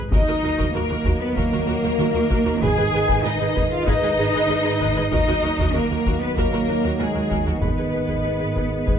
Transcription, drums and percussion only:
0.12 taiko medium
0.59 taiko medium
1.05 taiko medium
1.36 taiko medium
2.31 taiko medium
2.62 taiko medium
3.09 taiko medium
3.56 taiko medium
3.87 taiko medium
4.81 taiko medium
5.12 taiko medium
5.59 taiko medium
6.06 taiko medium
6.37 taiko medium
7.31 taiko medium
7.62 taiko medium
8.09 taiko medium
8.56 taiko medium
8.87 taiko medium

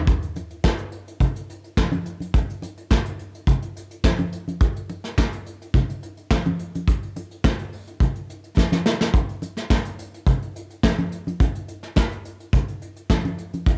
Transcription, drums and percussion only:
0.07 kick loud
0.07 closed hi-hat medium
0.07 muted conga soft
0.22 closed hi-hat soft
0.36 closed hi-hat medium
0.36 muted conga soft
0.50 closed hi-hat soft
0.64 kick loud
0.64 snare loud
0.64 high conga medium
0.78 closed hi-hat medium
0.92 closed hi-hat medium
1.08 closed hi-hat soft
1.20 kick loud
1.20 closed hi-hat medium
1.20 muted conga soft
1.20 low conga medium
1.36 closed hi-hat soft
1.50 closed hi-hat medium
1.64 closed hi-hat soft
1.77 kick loud
1.77 snare loud
1.77 high conga medium
1.92 closed hi-hat soft
1.92 high conga medium
2.06 closed hi-hat medium
2.20 closed hi-hat medium
2.20 high conga soft
2.34 kick loud
2.34 closed hi-hat medium
2.34 muted conga soft
2.49 closed hi-hat soft
2.62 closed hi-hat medium
2.62 muted conga soft
2.77 closed hi-hat soft
2.91 kick loud
2.91 snare loud
2.91 high conga medium
3.05 closed hi-hat soft
3.19 closed hi-hat medium
3.35 closed hi-hat soft
3.47 kick loud
3.47 closed hi-hat medium
3.47 muted conga soft
3.47 low conga medium
3.62 closed hi-hat soft
3.76 closed hi-hat medium
3.91 closed hi-hat soft
4.04 kick loud
4.04 snare loud
4.04 high conga medium
4.18 closed hi-hat soft
4.18 high conga medium
4.32 closed hi-hat medium
4.48 closed hi-hat medium
4.48 high conga soft
4.60 kick loud
4.60 closed hi-hat medium
4.60 muted conga soft
4.76 closed hi-hat soft
4.89 closed hi-hat medium
4.89 muted conga soft
5.04 snare soft
5.04 closed hi-hat soft
5.18 kick loud
5.18 snare loud
5.18 high conga medium
5.32 closed hi-hat soft
5.46 closed hi-hat medium
5.61 closed hi-hat soft
5.74 kick loud
5.74 closed hi-hat medium
5.74 muted conga soft
5.74 low conga medium
5.89 closed hi-hat soft
6.03 closed hi-hat medium
6.17 closed hi-hat soft
6.31 kick loud
6.31 snare loud
6.31 high conga medium
6.45 closed hi-hat soft
6.45 high conga medium
6.59 closed hi-hat medium
6.75 closed hi-hat medium
6.75 high conga soft
6.87 kick loud
6.87 closed hi-hat medium
6.87 muted conga soft
7.03 closed hi-hat soft
7.16 closed hi-hat medium
7.16 muted conga soft
7.31 closed hi-hat soft
7.44 kick loud
7.44 snare loud
7.44 high conga medium
7.59 closed hi-hat soft
7.72 open hi-hat medium
7.87 closed hi-hat medium
8.00 kick loud
8.00 closed hi-hat medium
8.00 muted conga soft
8.00 low conga medium
8.15 closed hi-hat soft
8.30 closed hi-hat medium
8.44 closed hi-hat soft
8.57 kick medium
8.57 snare medium
8.57 high conga medium
8.72 snare medium
8.72 high conga medium
8.86 snare medium
9.01 snare medium
9.01 high conga soft
9.14 kick loud
9.14 closed hi-hat medium
9.14 muted conga soft
9.29 closed hi-hat soft
9.42 closed hi-hat medium
9.42 muted conga soft
9.57 snare soft
9.57 closed hi-hat soft
9.70 kick loud
9.70 snare loud
9.70 high conga medium
9.85 closed hi-hat soft
9.99 closed hi-hat medium
10.14 closed hi-hat medium
10.27 kick loud
10.27 closed hi-hat medium
10.27 muted conga soft
10.27 low conga medium
10.42 closed hi-hat soft
10.56 closed hi-hat medium
10.70 closed hi-hat soft
10.83 kick loud
10.83 snare loud
10.83 high conga medium
10.98 closed hi-hat soft
10.98 high conga medium
11.12 closed hi-hat medium
11.27 closed hi-hat medium
11.27 high conga medium
11.40 kick loud
11.40 closed hi-hat medium
11.40 muted conga soft
11.55 closed hi-hat soft
11.68 closed hi-hat medium
11.83 snare soft
11.83 closed hi-hat soft
11.96 kick loud
11.96 snare loud
11.96 high conga medium
12.11 closed hi-hat soft
12.25 closed hi-hat medium
12.40 closed hi-hat soft
12.53 kick loud
12.53 closed hi-hat medium
12.53 muted conga soft
12.53 low conga medium
12.68 closed hi-hat soft
12.82 closed hi-hat medium
12.96 closed hi-hat soft
13.10 kick loud
13.10 snare loud
13.10 high conga medium
13.25 closed hi-hat soft
13.25 high conga medium
13.38 closed hi-hat medium
13.53 closed hi-hat soft
13.53 high conga soft
13.66 kick loud
13.66 closed hi-hat medium
13.66 muted conga soft

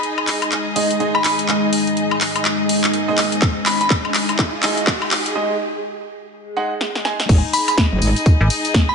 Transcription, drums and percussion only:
0.03 closed hi-hat medium
0.18 high woodblock medium
0.27 clap soft
0.27 open hi-hat loud
0.42 closed hi-hat medium
0.42 high woodblock medium
0.52 clap soft
0.52 closed hi-hat medium
0.76 open hi-hat loud
0.91 closed hi-hat medium
1.00 closed hi-hat medium
1.15 high woodblock medium
1.24 clap medium
1.24 open hi-hat loud
1.39 closed hi-hat medium
1.49 clap medium
1.49 closed hi-hat medium
1.73 open hi-hat loud
1.87 closed hi-hat medium
1.97 closed hi-hat soft
2.11 high woodblock medium
2.21 clap medium
2.21 open hi-hat loud
2.36 closed hi-hat medium
2.36 high woodblock medium
2.45 clap medium
2.45 closed hi-hat medium
2.69 open hi-hat loud
2.84 clap medium
2.84 closed hi-hat medium
2.94 closed hi-hat medium
3.18 clap medium
3.18 open hi-hat loud
3.32 closed hi-hat medium
3.42 kick loud
3.42 clap medium
3.42 closed hi-hat soft
3.66 clap medium
3.66 open hi-hat loud
3.81 closed hi-hat medium
3.90 kick loud
3.90 clap medium
3.90 closed hi-hat soft
4.05 high woodblock medium
4.14 clap medium
4.14 open hi-hat loud
4.29 closed hi-hat medium
4.29 high woodblock medium
4.39 kick loud
4.39 clap medium
4.39 closed hi-hat soft
4.63 clap medium
4.63 open hi-hat loud
4.77 closed hi-hat medium
4.87 kick loud
4.87 clap medium
4.87 closed hi-hat medium
5.02 high woodblock medium
5.11 clap medium
5.11 open hi-hat loud
5.26 closed hi-hat medium
6.81 snare medium
6.95 snare medium
7.05 snare medium
7.20 snare medium
7.29 kick loud
7.29 closed hi-hat medium
7.29 crash loud
7.29 tambourine soft
7.53 open hi-hat loud
7.53 tambourine medium
7.68 closed hi-hat medium
7.68 tambourine soft
7.68 high woodblock medium
7.78 kick loud
7.78 snare loud
7.78 closed hi-hat medium
8.02 open hi-hat loud
8.02 tambourine medium
8.16 closed hi-hat medium
8.16 tambourine soft
8.26 kick loud
8.26 closed hi-hat medium
8.26 tambourine soft
8.50 open hi-hat loud
8.50 tambourine medium
8.65 closed hi-hat medium
8.65 tambourine soft
8.74 kick loud
8.74 snare loud
8.74 closed hi-hat medium
8.74 tambourine soft

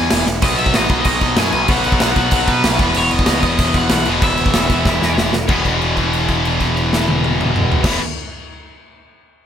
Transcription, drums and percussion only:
0.10 snare loud
0.10 crash loud
0.26 snare medium
0.42 kick loud
0.42 crash loud
0.59 crash medium
0.66 kick loud
0.74 snare loud
0.74 crash medium
0.89 kick loud
0.89 crash medium
1.05 kick loud
1.05 crash loud
1.21 kick medium
1.21 crash medium
1.36 snare loud
1.36 crash medium
1.52 crash medium
1.68 kick loud
1.68 crash medium
1.84 crash medium
1.92 kick loud
2.00 snare loud
2.00 crash medium
2.16 kick loud
2.16 crash medium
2.31 kick loud
2.31 crash medium
2.48 kick medium
2.48 crash medium
2.64 snare loud
2.64 crash loud
2.79 kick loud
2.79 crash medium
2.94 crash loud
3.11 crash medium
3.19 kick medium
3.26 snare loud
3.26 crash loud
3.43 kick medium
3.43 crash medium
3.59 kick loud
3.59 crash loud
3.74 kick medium
3.74 crash medium
3.89 snare loud
3.89 crash loud
4.05 crash medium
4.22 kick loud
4.22 crash medium
4.38 crash medium
4.46 kick loud
4.54 snare loud
4.54 crash medium
4.70 kick medium
4.70 crash medium
4.86 kick loud
4.86 snare medium
5.02 snare medium
5.18 snare loud
5.33 snare loud
5.48 kick loud
5.48 crash medium
5.65 kick medium
5.65 crash medium
5.81 crash soft
5.97 kick medium
5.97 crash medium
6.13 crash medium
6.28 kick medium
6.28 crash medium
6.45 crash medium
6.60 kick medium
6.60 crash medium
6.77 crash medium
6.93 snare medium
7.08 high tom loud
7.24 high tom loud
7.41 mid tom loud
7.56 mid tom loud
7.72 floor tom loud
7.84 kick loud
7.84 snare loud
7.84 crash loud

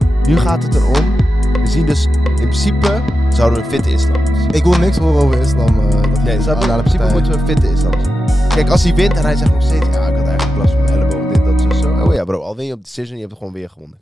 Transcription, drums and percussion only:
0.01 kick loud
0.01 closed hi-hat medium
0.25 closed hi-hat medium
0.37 cross-stick loud
0.49 closed hi-hat medium
0.72 open hi-hat medium
0.96 clap loud
0.96 closed hi-hat medium
1.19 kick medium
1.43 closed hi-hat medium
1.55 cross-stick loud
1.66 closed hi-hat medium
1.90 kick loud
1.90 closed hi-hat medium
2.14 closed hi-hat medium
2.26 cross-stick loud
2.38 closed hi-hat medium
2.85 clap loud
2.85 closed hi-hat medium
3.08 kick loud
3.32 closed hi-hat medium
3.55 closed hi-hat medium
3.79 kick loud
3.79 closed hi-hat medium
4.03 closed hi-hat medium
4.15 cross-stick medium
4.27 closed hi-hat medium
4.50 kick medium
4.74 clap loud
4.74 closed hi-hat medium
4.97 kick loud
5.21 closed hi-hat medium
5.33 cross-stick loud
5.44 closed hi-hat medium
5.68 kick loud
5.68 closed hi-hat medium
5.92 closed hi-hat medium
6.04 cross-stick loud
6.16 closed hi-hat medium
6.63 clap loud
6.63 closed hi-hat medium
6.86 kick loud
7.10 closed hi-hat medium
7.33 closed hi-hat medium
7.57 kick loud
7.57 closed hi-hat medium
7.81 closed hi-hat medium
7.93 cross-stick loud
8.05 closed hi-hat medium
8.28 open hi-hat soft
8.52 clap loud
8.52 closed hi-hat medium
8.75 kick loud
8.99 closed hi-hat medium
9.11 cross-stick medium
9.22 closed hi-hat medium
9.46 kick loud
9.46 closed hi-hat medium
9.70 closed hi-hat medium
9.82 cross-stick loud
9.93 closed hi-hat medium
10.41 clap loud
10.41 closed hi-hat medium
10.64 kick loud
10.88 closed hi-hat medium
11.11 closed hi-hat medium
11.35 kick loud
11.35 closed hi-hat medium
11.59 closed hi-hat medium
11.71 cross-stick loud
11.83 closed hi-hat medium
12.06 kick medium

